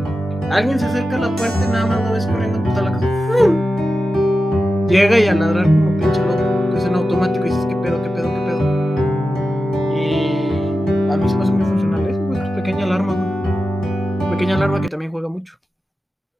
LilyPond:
\new Staff \with { instrumentName = "Steel-string acoustic guitar" } { \clef bass \time 4/4 \key g \major \tempo 4 = 81 << { r8 b8 d'8 e'16 fis'8. b4. | r8 g8 ees'8 g'4 g8 ees'4 | <d g b fis'>8 g8 b8 fis'4 g8 b4 | r8 g8 d'8 e'4 g4.~ |
g8 b8 d'8 fis'4 b8 d'4 | } \\ { <g, d>2 g,4 a,8 b,8 | c2 g,4. ees8 | b,2 b,4. d8 | c2 g,4 b,8 a,8 |
g,2 g,4. d8 | } >> }